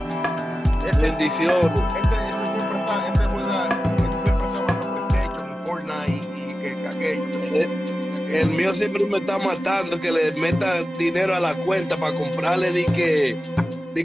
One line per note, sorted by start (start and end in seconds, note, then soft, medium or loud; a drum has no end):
0.00 0.22 D3 medium
0.00 0.89 E3 medium
0.00 0.35 B3 medium
0.00 0.90 D4 medium
0.00 0.90 G4 medium
0.00 5.39 E5 medium
0.00 5.39 E6 medium
0.09 0.29 E3 medium
0.09 shaker medium
0.23 0.43 D3 medium
0.23 snare medium
0.23 closed hi-hat medium
0.23 shaker soft
0.37 0.57 B2 loud
0.37 closed hi-hat soft
0.37 shaker soft
0.51 0.78 D3 medium
0.65 0.84 E3 medium
0.65 kick loud
0.65 closed hi-hat soft
0.65 shaker medium
0.73 closed hi-hat medium
0.79 0.98 D3 medium
0.79 closed hi-hat soft
0.79 shaker soft
0.93 1.47 C3 medium
0.93 5.33 G3 medium
0.93 5.33 C4 medium
0.93 3.13 A4 medium
0.93 kick loud
0.93 closed hi-hat medium
0.93 shaker soft
1.07 1.34 E3 medium
1.21 1.75 G3 medium
1.21 shaker medium
1.35 1.54 E3 medium
1.35 closed hi-hat soft
1.35 shaker soft
1.49 2.03 C3 loud
1.49 snare medium
1.49 closed hi-hat medium
1.49 shaker soft
1.62 1.89 E3 medium
1.62 low conga medium
1.62 shaker soft
1.76 2.30 G3 medium
1.76 kick medium
1.76 shaker medium
1.90 2.09 E3 medium
1.90 closed hi-hat soft
1.90 shaker soft
2.04 2.59 C3 medium
2.04 kick loud
2.04 closed hi-hat medium
2.11 shaker soft
2.18 2.45 E3 medium
2.32 2.86 G3 medium
2.32 shaker medium
2.46 2.65 E3 medium
2.46 closed hi-hat medium
2.46 shaker soft
2.59 3.14 C3 medium
2.59 closed hi-hat soft
2.59 shaker soft
2.74 3.00 E3 medium
2.87 3.41 G3 medium
2.87 closed hi-hat soft
2.87 shaker medium
2.94 closed hi-hat medium
3.01 3.21 E3 medium
3.01 closed hi-hat soft
3.15 3.70 C3 medium
3.15 5.36 B4 medium
3.15 kick loud
3.15 closed hi-hat medium
3.15 shaker soft
3.29 3.56 E3 medium
3.29 shaker soft
3.43 3.97 G3 medium
3.43 shaker medium
3.57 3.76 E3 medium
3.57 closed hi-hat soft
3.57 shaker soft
3.71 4.25 C3 loud
3.71 snare medium
3.71 closed hi-hat medium
3.71 shaker soft
3.84 4.11 E3 medium
3.84 low conga medium
3.84 shaker soft
3.98 4.67 G3 medium
3.98 kick medium
3.98 low conga medium
3.98 shaker medium
4.12 4.32 E3 medium
4.12 closed hi-hat soft
4.12 shaker soft
4.26 5.09 C3 medium
4.26 kick loud
4.26 closed hi-hat medium
4.26 shaker soft
4.40 5.15 E3 medium
4.40 closed hi-hat soft
4.40 shaker soft
4.43 shaker soft
4.45 shaker soft
4.48 shaker soft
4.51 shaker soft
4.53 8.54 C4 medium
4.53 closed hi-hat soft
4.53 shaker soft
4.55 shaker medium
4.68 4.81 G3 medium
4.68 snare medium
4.68 closed hi-hat medium
4.68 low conga medium
4.68 shaker soft
4.82 4.95 G3 medium
4.82 closed hi-hat soft
4.82 shaker soft
4.96 5.43 G3 medium
5.10 5.43 C3 medium
5.10 kick loud
5.10 closed hi-hat soft
5.10 shaker medium
5.17 closed hi-hat medium
5.21 closed hi-hat soft
5.23 9.68 A3 medium
5.23 closed hi-hat soft
5.23 shaker soft
5.26 closed hi-hat soft
5.31 closed hi-hat soft
5.35 9.78 F#3 medium
5.35 14.03 C4 medium
5.35 9.78 D4 medium
5.35 9.78 C5 medium
5.35 14.03 C6 medium
5.35 closed hi-hat soft
5.35 shaker soft
5.41 closed hi-hat soft
5.66 shaker medium
5.80 shaker soft
5.94 shaker soft
6.08 low conga soft
6.08 shaker soft
6.22 shaker medium
6.36 shaker soft
6.49 shaker soft
6.91 shaker medium
7.05 shaker soft
7.33 shaker medium
7.47 shaker soft
7.51 shaker soft
7.55 shaker soft
7.60 shaker soft
7.87 shaker medium
8.02 shaker soft
8.15 shaker soft
8.30 shaker soft
8.43 low conga soft
8.43 shaker medium
8.57 shaker soft
8.67 shaker soft
8.72 shaker soft
8.99 shaker medium
9.13 shaker soft
9.27 shaker soft
9.55 shaker medium
9.68 shaker soft
9.82 14.03 E3 medium
9.82 14.03 C4 medium
9.82 14.03 C5 medium
9.82 shaker soft
10.10 shaker medium
10.24 shaker soft
10.29 shaker soft
10.33 shaker soft
10.38 shaker soft
10.44 shaker soft
10.48 shaker soft
10.52 low conga soft
10.52 shaker soft
10.67 shaker medium
10.81 shaker soft
10.95 shaker soft
11.36 shaker soft
11.50 shaker soft
11.78 shaker medium
11.92 shaker soft
12.06 shaker soft
12.33 shaker medium
12.46 shaker soft
12.60 shaker soft
12.74 shaker soft
12.88 low conga medium
12.88 shaker medium
13.02 shaker soft
13.16 shaker soft
13.30 shaker soft
13.44 shaker medium
13.57 low conga medium
13.57 shaker soft
13.71 shaker soft
13.99 shaker medium